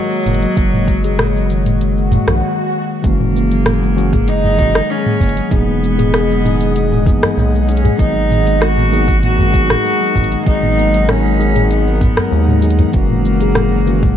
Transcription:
Already playing: F#3 F#4 A#4 C#5 D#5
0.11 A#3
0.26 F#1 A#3, closed hi-hat, mid tom, shaker
0.34 closed hi-hat
0.42 F#3, closed hi-hat, shaker
0.57 F#1 A#3, kick, closed hi-hat, shaker
0.73 G#3, mid tom, shaker
0.88 G#3, kick, closed hi-hat, shaker
1.04 G#4, closed hi-hat, shaker
1.19 G#3, cross-stick, closed hi-hat, mid tom, shaker
1.36 F#3, shaker
1.50 D#3, closed hi-hat, shaker
1.66 G#3, closed hi-hat, mid tom, shaker
1.80 G#3, closed hi-hat, swell, shaker
1.97 A#3, shaker
2.11 A#3, closed hi-hat, mid tom, udu, shaker
2.27 A#1 D#3, cross-stick, closed hi-hat, udu, shaker
3.02 F#1 E3 G#3 A#3 C#4, kick, closed hi-hat, shaker
3.06 F#4
3.20 A#3, mid tom
3.28 G#4
3.36 A#3, shaker
3.51 F#3, closed hi-hat, shaker
3.57 F#5
3.66 A#3, cross-stick, closed hi-hat, mid tom, shaker
3.82 G#3, shaker
3.95 E3 G#3 A#3 C#4 F#4, shaker
4.13 G#4, kick, closed hi-hat, mid tom, shaker
4.28 G#3 D#4, closed hi-hat, shaker
4.44 F#3, udu, shaker
4.58 D#3 E3 A#3 C#4 F#4, kick, closed hi-hat, mid tom, shaker
4.75 G#3, cross-stick, closed hi-hat, shaker
4.90 G#3 C#4, shaker
5.06 A#3, mid tom
5.20 F#1 A#3, kick, closed hi-hat, udu, shaker
5.29 closed hi-hat
5.37 F#3, closed hi-hat, shaker
5.49 E1 E3 A#3 B3 D#4, kick, closed hi-hat, mid tom, shaker
5.53 G#4
5.68 G#3 D#5
5.82 G#3, shaker
5.98 G#4, closed hi-hat, mid tom, shaker
6.13 G#3, cross-stick, closed hi-hat, shaker
6.30 F#3, shaker
6.44 D#3 D#4 G#4, mid tom, shaker
6.61 G#3, closed hi-hat, shaker
6.75 G#3, closed hi-hat, shaker
6.91 B3, mid tom, shaker
7.05 E3 A#3 B3 D#4 G#4, kick, closed hi-hat, udu, shaker
7.23 F#3, cross-stick, closed hi-hat, udu, shaker
7.37 B1 A#3, mid tom, shaker
7.53 G#3, shaker
7.61 D#4
7.68 G#3 C#4, closed hi-hat, shaker
7.77 closed hi-hat
7.83 G#4, closed hi-hat, mid tom, udu, shaker
7.97 G#1 F#3 G#3 B3 D#4 G#4, kick, closed hi-hat, shaker
8.11 D#4
8.16 F#3
8.30 D#3, mid tom, shaker
8.46 G#3 A#4, closed hi-hat, shaker
8.61 G#3 F#4, cross-stick, closed hi-hat, shaker
8.78 B3, mid tom, shaker
8.91 F#3 A#3 B3 D#4 G#4, shaker
9.08 F#3, kick, closed hi-hat, shaker
9.23 A#3 F#4, closed hi-hat, mid tom, shaker
9.39 G#3, udu, shaker
9.53 F#3 B3 D#4 G#4, kick, closed hi-hat, shaker
9.70 G#4, cross-stick, closed hi-hat, mid tom, shaker
9.85 G#3, shaker
10.01 F#3
10.15 G#1 D#3, kick, closed hi-hat, mid tom, udu, shaker
10.24 closed hi-hat
10.32 G#3, closed hi-hat, shaker
10.45 G#1 F#3 G#3 D#4 G#4, kick, closed hi-hat, shaker
10.63 B3, mid tom
10.77 A#3, shaker
10.93 F#3, closed hi-hat, shaker
11.08 A#3 C#4, cross-stick, closed hi-hat, mid tom, shaker
11.24 G#3, shaker
11.38 F#3 G#3 D#4 G#4, shaker
11.55 G#4, closed hi-hat, mid tom, shaker
11.70 G#3 B3, closed hi-hat, shaker
11.86 F#3, shaker
12.00 B3, kick, closed hi-hat, mid tom, udu, shaker
12.16 F#3 B3 D#4 A#4, cross-stick, closed hi-hat, udu, shaker
12.32 D#2 G#3, shaker
12.48 G#3, mid tom, shaker
12.62 D#3 F#3 B3 D#4 G#4, closed hi-hat, shaker
12.70 closed hi-hat
12.79 D#4, closed hi-hat, udu, shaker
12.87 B3
12.92 F#1 E3 F#3 A#3 C#4, kick, closed hi-hat, shaker
12.96 F#4
13.10 G#3, mid tom
13.25 G#3, shaker
13.40 G#4, closed hi-hat, shaker
13.55 G#3, cross-stick, closed hi-hat, mid tom, shaker
13.72 F#3, shaker
13.86 D#3 E3 A#3 C#4 F#4, shaker
14.03 G#3, kick, closed hi-hat, mid tom, shaker

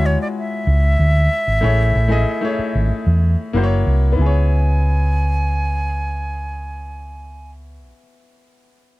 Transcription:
Already playing: D2 G#3 E4 F4 F#4 C#5
0.06 C#5
0.22 D5
0.38 E5
0.67 C#2
0.99 D2
1.47 G#1
1.61 A1 A3 E4 G#4 C#5
1.95 A1
2.08 A3 E4 G#4 D#5
2.41 A3 E4 G#4 C#5
2.59 muted fingered electric bass stroke
2.75 G#1
2.91 muted fingered electric bass stroke
3.06 E2
3.53 F#1 A#3 E4 F#4 C5
3.64 C#5
3.86 C2
4.12 B3
4.17 C#2 E4 G#5
4.22 G#4
4.26 C#5

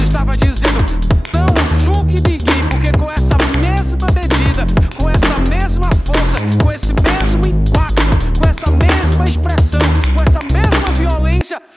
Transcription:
Already playing: G#1
0.11 closed hi-hat
0.19 G#1
0.34 closed hi-hat
0.42 kick, open hi-hat
0.56 G#1, closed hi-hat
0.65 snare
0.79 kick, closed hi-hat
0.88 D#1, open hi-hat
1.02 closed hi-hat
1.11 kick
1.25 finger snap, closed hi-hat
1.34 D#2, open hi-hat
1.48 kick, closed hi-hat
1.56 snare
1.71 D#2
1.79 open hi-hat
1.94 closed hi-hat
2.02 D#2
2.17 closed hi-hat
2.25 kick, open hi-hat
2.40 D#2, closed hi-hat
2.48 snare
2.63 closed hi-hat
2.71 C2, finger snap, open hi-hat
2.86 closed hi-hat
2.94 kick
3.09 closed hi-hat
3.17 C2, open hi-hat
3.31 kick, closed hi-hat
3.40 snare
3.54 C2, finger snap
3.63 open hi-hat
3.77 closed hi-hat
3.85 C2
4.00 closed hi-hat
4.08 kick, open hi-hat
4.23 C2, closed hi-hat
4.31 snare
4.46 kick, closed hi-hat
4.54 F1, open hi-hat
4.69 closed hi-hat
4.77 kick
4.92 finger snap, closed hi-hat
5.00 F1, open hi-hat
5.14 kick, closed hi-hat
5.23 snare
5.37 F1
5.46 open hi-hat
5.60 closed hi-hat
5.69 F1
5.83 closed hi-hat
5.91 kick, open hi-hat
6.06 F1, closed hi-hat
6.14 snare
6.29 closed hi-hat
6.37 G#2, finger snap, open hi-hat
6.52 closed hi-hat
6.60 kick
6.75 closed hi-hat
6.83 G#1, open hi-hat
6.98 kick, closed hi-hat
7.06 snare
7.21 G#1, finger snap
7.29 open hi-hat
7.43 closed hi-hat
7.52 G#1
7.66 closed hi-hat
7.75 kick, open hi-hat
7.89 G#1, closed hi-hat
7.98 snare
8.12 kick, closed hi-hat
8.20 D#1, open hi-hat
8.35 closed hi-hat
8.43 kick
8.58 finger snap, closed hi-hat
8.66 D#2, open hi-hat
8.81 kick, closed hi-hat
8.89 snare
9.04 D#2
9.12 open hi-hat
9.27 closed hi-hat
9.35 D#2
9.49 closed hi-hat
9.58 kick, open hi-hat
9.72 D#2, closed hi-hat
9.81 snare
9.95 closed hi-hat
10.04 C2, finger snap, open hi-hat
10.18 closed hi-hat
10.27 kick
10.41 finger snap, closed hi-hat
10.49 C2, open hi-hat
10.64 kick, closed hi-hat
10.72 snare
10.87 C2, finger snap, closed hi-hat
10.95 open hi-hat
11.10 closed hi-hat
11.18 C2
11.33 closed hi-hat

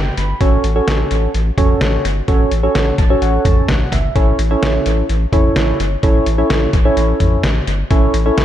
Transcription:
Already playing: G1 G5
0.17 G1 B5, closed hi-hat
0.41 A1 C#4 F#4 A4 C#5, kick, closed hi-hat
0.64 A1, closed hi-hat
0.76 C#4 F#4 A4 C#5
0.88 A1, snare, closed hi-hat
1.11 A1, closed hi-hat
1.34 A1, closed hi-hat
1.58 A1 C#4 F#4 A4 C#5, kick, closed hi-hat, mid tom
1.81 A1, snare, closed hi-hat
2.05 G1, closed hi-hat
2.28 A1 C#4 F#4 A4 C#5, kick, closed hi-hat
2.51 A1, closed hi-hat
2.63 C#4 F#4 A4 C#5
2.75 A1, snare, closed hi-hat
2.98 A1 A5, kick, closed hi-hat
3.10 C#4 F#4 A4 C#5
3.22 A1 F#5, closed hi-hat
3.45 A1 A5, kick, closed hi-hat, mid tom
3.69 A1 F#5, snare, closed hi-hat, mid tom
3.92 G1 E5, closed hi-hat, mid tom
4.16 A1 C#4 E4 A4 C#5, kick, closed hi-hat
4.39 A1, closed hi-hat
4.51 C#4 E4 A4 C#5
4.62 A1, snare, closed hi-hat
4.86 A1, closed hi-hat
5.09 A1, closed hi-hat
5.33 A1 C#4 E4 A4 C#5, kick, closed hi-hat, mid tom
5.56 A1, snare, closed hi-hat
5.80 G1, closed hi-hat
6.03 A1 C#4 E4 A4 C#5, kick, closed hi-hat
6.26 A1, closed hi-hat
6.38 C#4 E4 A4 C#5
6.50 A1, snare, closed hi-hat
6.73 A1, kick, closed hi-hat
6.85 C#4 E4 A4 C#5
6.97 A1, closed hi-hat
7.20 A1, closed hi-hat, mid tom
7.44 A1, snare, closed hi-hat
7.67 G1, closed hi-hat
7.91 A1 C#4 E4 A4 C#5, kick, closed hi-hat
8.14 A1, closed hi-hat
8.26 C#4 E4 A4 C#5
8.37 A1, snare, closed hi-hat

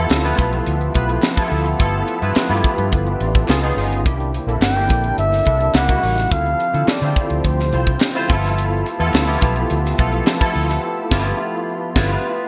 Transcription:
Already playing: F3 A3 B3 E4 F4 G4 A4
0.10 D2, snare, clap
0.24 B3 E4 F4 B4
0.39 B1, kick, clap, closed hi-hat
0.53 closed hi-hat
0.66 D2, closed hi-hat
0.81 closed hi-hat
0.94 B1 B3 E4 F4 B4, kick, closed hi-hat
1.09 closed hi-hat
1.23 snare, clap
1.37 B3 E4 F4 A4, kick, closed hi-hat
1.51 D2, open hi-hat
1.66 closed hi-hat
1.79 G1 B3 E4 F4 A4, kick, closed hi-hat
2.08 closed hi-hat
2.22 G2 B3 E4 F4 B4, closed hi-hat
2.36 muted fingered electric bass stroke, snare, clap
2.49 G2 B3 E4 F4 G4
2.64 kick, closed hi-hat
2.78 G2, closed hi-hat
2.92 G1 D4 B4, kick, closed hi-hat
3.07 G4 E5, closed hi-hat
3.20 A1 F4 D5, closed hi-hat
3.35 A4, kick, closed hi-hat
3.48 C#2 D#3 B3 C#4 D#4 F4 G#4, snare, clap
3.62 B3 D#4 F4 G#4, closed hi-hat
3.77 G1, open hi-hat
3.92 closed hi-hat
4.05 C2 D3 A#3 C4 D4 E4 G4, kick, closed hi-hat
4.20 closed hi-hat
4.34 closed hi-hat
4.47 A#1 A#3 D4 E4 A4, closed hi-hat
4.61 G1 G5, snare, clap
4.75 A#3 D4 E4 G4
4.90 A#1, kick, clap, closed hi-hat
5.04 closed hi-hat
5.18 G1 E5, closed hi-hat
5.32 snare, closed hi-hat
5.45 C2 A#3 D4 E4 A4, kick, closed hi-hat
5.61 closed hi-hat
5.74 C#2 C#3 G3 A#3 D#4 E4 G4 F#5, snare, clap
5.88 A#3 D#4 E4 F#4, kick, closed hi-hat
6.03 A1, open hi-hat
6.18 snare, closed hi-hat
6.31 D2 D3 F3 C4 E4 F4 A4 F5, kick, closed hi-hat
6.46 closed hi-hat
6.60 closed hi-hat
6.73 D3 C4 E4 F4 A4, closed hi-hat
6.87 D5, muted fingered electric bass stroke, snare, clap
7.02 D3 C4 E4 F4 C5, closed hi-hat
7.16 kick, closed hi-hat
7.30 D2, closed hi-hat
7.39 D5
7.44 D2 C5, kick, closed hi-hat
7.59 snare
7.72 C2 C4 E4 F4 C5, closed hi-hat
7.87 kick, closed hi-hat
8.00 snare, clap
8.15 C4 E4 F4 C5, closed hi-hat
8.28 G1 F3 A3 B3 E4 F4 G4 A4, kick, open hi-hat
8.44 snare, closed hi-hat
8.58 closed hi-hat
8.86 closed hi-hat
8.99 E2 B3 E4 F4 A4, closed hi-hat
9.14 D2, snare, clap
9.27 B3 E4 F4 G4, closed hi-hat
9.42 B1, kick, clap, closed hi-hat
9.56 closed hi-hat
9.70 D2, closed hi-hat
9.85 snare
9.98 B1 B3 E4 F4 A4, kick, closed hi-hat
10.13 closed hi-hat
10.27 snare, clap
10.40 B3 E4 F4 A4, kick, closed hi-hat
10.55 D2, open hi-hat
10.69 snare, closed hi-hat
11.11 G1 B3 E4 F4 G4, kick, snare, crash
11.95 G1 B3 E4 F4 B4, kick, snare, crash

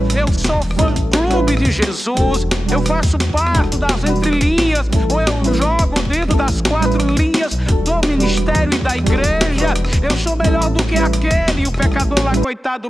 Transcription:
Already playing: A1 G3 C#4 E4 A4 B4
0.10 cross-stick, closed hi-hat
0.27 E1, kick, closed hi-hat
0.44 snare, closed hi-hat
0.54 kick
0.62 closed hi-hat
0.71 cross-stick
0.76 A1 G3 C#4 E4, kick, closed hi-hat
0.82 A4
0.88 cross-stick
0.96 kick, closed hi-hat
1.13 snare, closed hi-hat
1.28 A1 G3 C#4 E4, cross-stick, closed hi-hat
1.33 B4
1.48 cross-stick, closed hi-hat
1.57 cross-stick
1.65 C#2, kick, closed hi-hat
1.82 snare, closed hi-hat
2.00 closed hi-hat
2.14 E1 G3 D4 F#4, kick, closed hi-hat
2.20 A4
2.34 closed hi-hat, tambourine
2.51 snare, closed hi-hat
2.66 G3 D4 F#4, closed hi-hat, tambourine
2.71 B4
2.78 tambourine
2.86 cross-stick, closed hi-hat
3.03 E2, kick, closed hi-hat, tambourine
3.20 snare, closed hi-hat
3.29 kick
3.37 closed hi-hat, tambourine
3.47 cross-stick
3.52 E1 G3 D4 F#4, kick, closed hi-hat
3.58 A4
3.64 cross-stick
3.72 kick, closed hi-hat, tambourine
3.89 snare, closed hi-hat
4.04 E1 G3 D4 F#4, cross-stick, closed hi-hat, tambourine
4.09 B4
4.16 tambourine
4.24 cross-stick, closed hi-hat
4.33 cross-stick
4.41 D1, kick, closed hi-hat, tambourine
4.58 A1, snare, closed hi-hat
4.75 closed hi-hat, tambourine
4.90 A1 G3 C#4 E4, kick, closed hi-hat
4.96 A4
5.10 closed hi-hat, tambourine
5.27 snare, closed hi-hat
5.41 G3 C#4 E4, closed hi-hat, tambourine
5.47 B4
5.53 tambourine
5.62 cross-stick, closed hi-hat
5.79 E1, kick, closed hi-hat, tambourine
5.96 snare, closed hi-hat
6.05 kick
6.13 closed hi-hat, tambourine
6.22 cross-stick
6.28 A1 G3 C#4 E4, kick, closed hi-hat
6.33 A4
6.40 cross-stick
6.48 kick, closed hi-hat, tambourine
6.65 snare, closed hi-hat
6.79 A1 G3 C#4 E4, cross-stick, closed hi-hat, tambourine
6.85 B4
6.92 tambourine
7.00 cross-stick, closed hi-hat
7.09 cross-stick
7.17 kick, closed hi-hat, tambourine
7.34 snare, closed hi-hat
7.43 tambourine
7.51 B1, closed hi-hat, tambourine
7.66 E1 G3 D4 F#4, kick, closed hi-hat
7.71 A4
7.86 closed hi-hat, tambourine
8.03 snare, closed hi-hat
8.17 G3 D4 F#4, closed hi-hat, tambourine
8.23 B4
8.29 tambourine
8.37 cross-stick, closed hi-hat
8.55 E2, kick, closed hi-hat, tambourine
8.72 snare, closed hi-hat
8.81 kick
8.89 closed hi-hat, tambourine
8.98 cross-stick
9.04 E1 G3 D4 F#4, kick, closed hi-hat
9.09 A4
9.16 cross-stick
9.24 kick, closed hi-hat, tambourine
9.41 snare, closed hi-hat
9.55 E1 G3 D4 F#4, cross-stick, closed hi-hat, tambourine
9.61 B4
9.67 tambourine
9.76 cross-stick, closed hi-hat
9.85 cross-stick
9.93 D1, kick, closed hi-hat, tambourine
10.10 A1, snare, closed hi-hat
10.27 closed hi-hat, tambourine
10.42 A1 G3 C#4 E4, kick, closed hi-hat
10.47 A4
10.62 closed hi-hat, tambourine
10.79 snare, closed hi-hat
10.93 G3 C#4 E4, closed hi-hat, tambourine
10.99 B4
11.05 tambourine
11.13 cross-stick, closed hi-hat
11.31 E1, kick, closed hi-hat, tambourine
11.48 snare, closed hi-hat
11.57 kick
11.65 closed hi-hat, tambourine
11.74 cross-stick
11.80 A1 G3 C#4 E4, kick, closed hi-hat
11.85 A4
11.92 cross-stick
12.00 kick, closed hi-hat, tambourine
12.17 snare, closed hi-hat
12.31 A1 G3 C#4 E4, cross-stick, closed hi-hat, tambourine
12.37 B4

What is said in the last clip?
eu sou fã-clube de Jesus, eu faço parte das entrelinhas, ou eu jogo dentro das quatro linhas do ministério e da igreja. Eu sou melhor do que aquele, e o pecador lá, coitado,